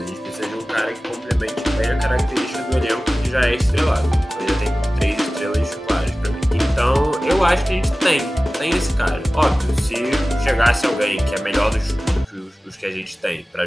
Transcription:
Already playing: analog synth pad C4 E4 D5 B5, grand piano C5
0.07 closed hi-hat, shaker
0.25 open hi-hat
0.34 snare
0.42 snare, open hi-hat, shaker
0.52 snare
0.60 closed hi-hat, shaker
0.69 snare, open hi-hat
0.78 snare, closed hi-hat, shaker
0.87 snare
0.95 closed hi-hat, shaker
1.05 snare, closed hi-hat
1.13 snare, shaker
1.22 closed hi-hat
1.31 sub bass D2, analog synth pad C4 F4 A4 D5, kick, closed hi-hat, high bongo
1.40 closed hi-hat
1.47 grand piano D5, cross-stick, closed hi-hat, shaker
1.57 snare, high bongo
1.66 sub bass A1, snare, closed hi-hat
1.75 snare
1.83 grand piano F5, closed hi-hat, shaker
1.93 high bongo
2.00 grand piano A5, closed hi-hat
2.10 sub bass C2
2.18 grand piano G5, kick, closed hi-hat, high bongo, shaker
2.28 snare
2.37 snare, closed hi-hat, shaker
2.53 grand piano F5, cross-stick, closed hi-hat, open hi-hat, high bongo, shaker
2.72 sub bass D2, closed hi-hat
2.81 snare, high bongo
2.90 cross-stick, snare, closed hi-hat, shaker
3.07 sub bass A1, snare, closed hi-hat, open hi-hat
3.16 snare, high bongo
3.25 kick, closed hi-hat, shaker
3.43 closed hi-hat, high bongo
3.60 sub bass A1, kick, closed hi-hat, shaker
3.69 sub bass G2, cross-stick, closed hi-hat
3.78 sub bass D2, snare, closed hi-hat, high bongo, shaker
3.87 kick, snare
3.96 cross-stick, closed hi-hat, open hi-hat, shaker
4.04 closed hi-hat, high bongo
4.12 sub bass D2, grand piano G5, kick, closed hi-hat
4.22 closed hi-hat
4.29 grand piano A5, cross-stick, closed hi-hat, shaker
4.40 snare, high bongo
4.48 sub bass A1, snare, closed hi-hat
4.58 snare
4.65 grand piano F5, closed hi-hat, high bongo, shaker
4.82 grand piano D5, closed hi-hat
4.93 sub bass C2
5.00 grand piano E5, kick, closed hi-hat, high bongo, shaker
5.10 snare
5.19 snare, closed hi-hat, shaker
5.28 high bongo
5.35 grand piano D5, cross-stick, closed hi-hat, open hi-hat, shaker
5.54 sub bass D2, closed hi-hat
5.63 high bongo
5.72 cross-stick, closed hi-hat, shaker
5.90 sub bass A1, snare, closed hi-hat, open hi-hat, high bongo
5.99 snare
6.07 kick, closed hi-hat, shaker
6.25 closed hi-hat, high bongo
6.34 cross-stick
6.43 sub bass A1, kick, closed hi-hat, shaker
6.51 sub bass G2, cross-stick, closed hi-hat, high bongo
6.59 sub bass C2, grand piano E5, snare, closed hi-hat, shaker
6.69 kick, snare
6.78 analog synth pad E4 B4, cross-stick, closed hi-hat, open hi-hat, shaker
6.87 closed hi-hat, high bongo
6.94 sub bass C2, grand piano A5, kick, closed hi-hat, high bongo
7.05 closed hi-hat
7.13 cross-stick, closed hi-hat, shaker
7.22 snare, high bongo
7.29 sub bass G1, grand piano G5, snare, closed hi-hat
7.40 snare
7.49 closed hi-hat, shaker
7.58 high bongo
7.65 grand piano E5, closed hi-hat
7.75 sub bass G1
7.83 kick, closed hi-hat, high bongo, shaker
7.91 grand piano D5, snare
8.01 snare, closed hi-hat, shaker
8.18 grand piano F5, cross-stick, closed hi-hat, open hi-hat, high bongo, shaker
8.35 sub bass C2, grand piano E5, closed hi-hat
8.46 snare, high bongo
8.54 cross-stick, snare, closed hi-hat, shaker
8.72 sub bass G1, snare, closed hi-hat, open hi-hat
8.81 snare, high bongo
8.90 kick, closed hi-hat, shaker
9.07 closed hi-hat, high bongo
9.25 sub bass G1, kick, closed hi-hat, shaker
9.34 sub bass E2, cross-stick, closed hi-hat
9.43 sub bass C2, snare, closed hi-hat, high bongo, shaker
9.52 kick, snare
9.60 analog synth pad E5, cross-stick, closed hi-hat, open hi-hat, shaker
9.69 closed hi-hat, high bongo
9.78 sub bass C2, kick, closed hi-hat
9.87 closed hi-hat
9.94 grand piano D5, cross-stick, closed hi-hat, shaker
10.04 snare, high bongo
10.13 sub bass G1, snare, closed hi-hat
10.22 snare
10.30 grand piano F5, closed hi-hat, high bongo, shaker
10.47 grand piano G5, closed hi-hat
10.58 sub bass G1
10.66 kick, closed hi-hat, high bongo, shaker
10.75 snare
10.83 grand piano E5, snare, closed hi-hat, shaker
10.92 high bongo
11.01 cross-stick, closed hi-hat, open hi-hat, shaker
11.18 sub bass C2, grand piano D5, closed hi-hat
11.28 high bongo
11.37 cross-stick, closed hi-hat, shaker
11.54 sub bass G1, snare, closed hi-hat, open hi-hat, high bongo
11.63 snare
11.72 kick, closed hi-hat, shaker
11.90 closed hi-hat, high bongo, shaker
11.99 cross-stick, snare
12.07 kick, snare, closed hi-hat, shaker
12.16 sub bass C2, cross-stick, high bongo

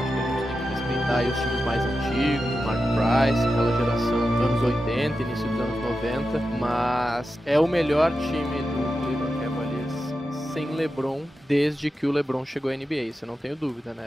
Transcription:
Already playing: double bass section C2, cello section C3, viola section E3 G4, french horn section G3 E4, violin section G4 A6, flute section A5
0.00 oboe A5
0.48 french horn section E3 G3, flute section G5, oboe G5, violin section G6
2.08 flute section F5, oboe F5, violin section F6
2.63 double bass section A#1, cello section A#2, viola section F3 D4, french horn section F3 D4, violin section A#4 D5 E6, flute section E5, oboe E5
3.77 french horn section F3 D4, flute section D5, oboe D5, violin section D6
4.94 double bass section A1, cello section A2, french horn section E3 E4, viola section A3 E4, violin section E4 A4 C#6, oboe C#5, flute section C#5
7.49 double bass section D2, cello section D3, timpani D3, viola section A3 C4, violin section F4 A4 D6, flute section D5, oboe D5
7.53 french horn section F3 C4

